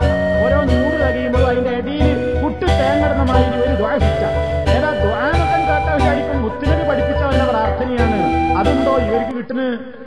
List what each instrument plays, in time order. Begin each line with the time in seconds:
0.00 nylon-string guitar F#2, charango B4 D#5 F#5, pan flute D#5, bombo low
0.34 charango B4 D#5 F#5, bombo low
0.50 charango D#5 F#5, bombo low
0.66 nylon-string guitar B3 D#4 F#4, charango B4 D#5 F#5, pan flute D#5, bombo low
1.00 charango B4 D#5 F#5, bombo low
1.17 charango D#5 F#5
1.33 nylon-string guitar F#2, charango B4 D#5 F#5, pan flute B4, bombo low
1.66 charango B4 D#5 F#5
1.83 charango D#5 F#5
2.00 nylon-string guitar B3 D#4 F#4, charango B4 D#5 F#5, pan flute B4, bombo low
2.33 charango B4 D#5 F#5, bombo low
2.50 charango D#5 F#5
2.66 nylon-string guitar G2, charango G4 B4 D5 G5 B5, pan flute E5, bombo low
3.00 charango B4 D5 G5 B5, bombo low
3.17 charango B4 D5 B5, bombo low
3.27 pan flute E5
3.32 nylon-string guitar B3 D4 G4, charango G4 B4 D5 G5 B5, pan flute D5, bombo low
3.66 charango B4 D5 G5 B5, bombo low
3.82 charango B4 D5 B5
3.99 nylon-string guitar D3, charango G4 B4 D5 G5 B5, pan flute E5, bombo low
4.33 charango B4 D5 G5 B5, bombo low
4.50 charango B4 D5 B5, bombo low
4.66 nylon-string guitar B3 D4 G4, charango G4 B4 D5 G5 B5, pan flute D5, bombo low
4.99 charango B4 D5 G5 B5, bombo low
5.16 charango B4 D5 B5
5.33 nylon-string guitar D3, charango G4 B4 D5 G5 B5, pan flute G5, bombo low
5.66 charango B4 D5 G5 B5, bombo low
5.82 charango B4 D5 B5, bombo low
5.98 nylon-string guitar B3 D4 G4, charango G4 B4 D5 G5 B5, pan flute E5, bombo low
6.33 charango B4 D5 G5 B5, bombo low
6.49 charango B4 D5 B5
6.65 nylon-string guitar D3, charango G4 B4 D5 G5 B5, pan flute D5, bombo low
6.99 charango B4 D5 G5 B5, bombo low
7.15 charango B4 D5 B5, bombo low
7.31 nylon-string guitar B3 D4 G4, charango G4 B4 D5 G5 B5, pan flute D5, bombo low
7.65 charango B4 D5 G5 B5, bombo rim, bombo low
7.81 charango B4 D5 B5
7.98 nylon-string guitar E2, charango E4 G4 B4 E5 G5, pan flute G5, bombo low
8.31 charango E4 B4 E5 G5, bombo low
8.48 charango E4 B4 G5, bombo low
8.64 nylon-string guitar B3 E4 G4, charango E4 G4 B4 E5 G5, pan flute E5, bombo low
8.97 charango E4 B4 E5 G5, bombo low
9.14 charango E4 B4 G5